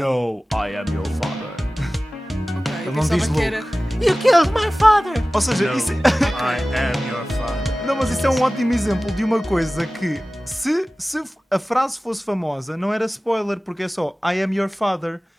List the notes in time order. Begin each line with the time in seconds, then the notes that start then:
0.51 D#3 C#4, kick, closed hi-hat
0.70 A#3
0.87 D#2 D#3 D#4, closed hi-hat
1.05 D#2 F#3 C#4, closed hi-hat
1.23 D#3 C#4, snare, closed hi-hat
1.41 D#3 D#4
1.59 A#1 D#3 D#5, kick, closed hi-hat
1.76 A#1 D#3, closed hi-hat
1.94 D#3 A#4, kick, closed hi-hat
2.12 A#3 C#4
2.30 F#2 D#3 D#4, kick, closed hi-hat
2.48 F#2 D#3 F#5, closed hi-hat
2.66 F#3 C#4, snare, closed hi-hat
2.84 D#4
3.01 D#2 D#3 D#4, closed hi-hat
3.19 D#2 D#3 C#4, closed hi-hat
3.37 D#3 C#4, kick, closed hi-hat
3.55 A#3 D#4
3.73 A#1 D#3 D#5, closed hi-hat
3.91 A#1 F#3, closed hi-hat
4.09 D#3 A#4, snare, closed hi-hat
4.27 D#3 C#4
4.44 D#2 D#3 D#4, kick, closed hi-hat
4.62 D#2 D#3 F#5, closed hi-hat
4.80 D#3 C#4, kick, closed hi-hat
4.98 A#3
5.16 D#2 D#3 D#4, kick, closed hi-hat
5.34 D#2 D#3 C#4, closed hi-hat
5.51 F#3 C#4, snare, closed hi-hat
5.69 D#4
5.87 D#2 D#3 D#5, closed hi-hat
6.05 D#2 D#3, closed hi-hat
6.23 C#3 G#3 B3 C#4 E4 G#4 B4, kick, closed hi-hat
6.40 G#3 C#4
6.58 C#2 C#3 C#4 E4 G#4 B4, closed hi-hat
6.76 C#2 E3 G#5, closed hi-hat
6.94 C#3 C#4 E4 G#4 B4, snare, closed hi-hat
7.12 C#3
7.30 G#1 C#3 C#4 E4 G#4 B4 D#5, kick, closed hi-hat
7.48 G#1 C#3 C#4, closed hi-hat
7.66 C#3 C#4 E4 G#4 B4, kick, closed hi-hat
7.83 G#3 E4
8.01 E2 C#3 C#4 E4 G#4 B4 E5, kick, closed hi-hat
8.19 E2 C#3, closed hi-hat
8.37 E3 C#4 E4 G#4 B4 C#5, snare, closed hi-hat
8.55 C#4
8.73 C#2 C#3 C#4 E4 G#4 B4 D#5, closed hi-hat
8.90 C#2 C#3 G#5, closed hi-hat
9.08 B2 D#3 F#3 B3 D#4 F#4 B4, kick, closed hi-hat
9.26 F#3
9.44 B1 B2 B3 D#4 F#4 B4, closed hi-hat
9.62 F#1 D#3 D#4, closed hi-hat
9.80 B2 B3 D#4 F#4 B4, snare, closed hi-hat
9.98 B2 F#4
10.16 B1 B2 B3 D#4 F#4 B4 B5, kick, closed hi-hat
10.33 B1 B2, closed hi-hat
10.51 B2 B3 D#4 F#4 B4 D#5, kick, closed hi-hat
10.69 F#3 D#4
10.87 B1 D#3 F#4, kick, closed hi-hat
11.05 B1 B2 B3 D#4 F#4 B4 C6, closed hi-hat
11.23 B3 D#4 F#4 B4, snare, closed hi-hat
11.41 B2
11.59 B1 B3 D#4 F#4 B4, closed hi-hat
11.76 B1 B2 D#4, closed hi-hat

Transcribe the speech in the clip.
No, I am your father. Ok, Ele eu não pensava diz que era. Luke. You killed my father! Ou seja, No, isso, I am your father. Não, mas isso é um ótimo exemplo de uma coisa que, se, se a frase fosse famosa, não era spoiler, porque é só I am your father.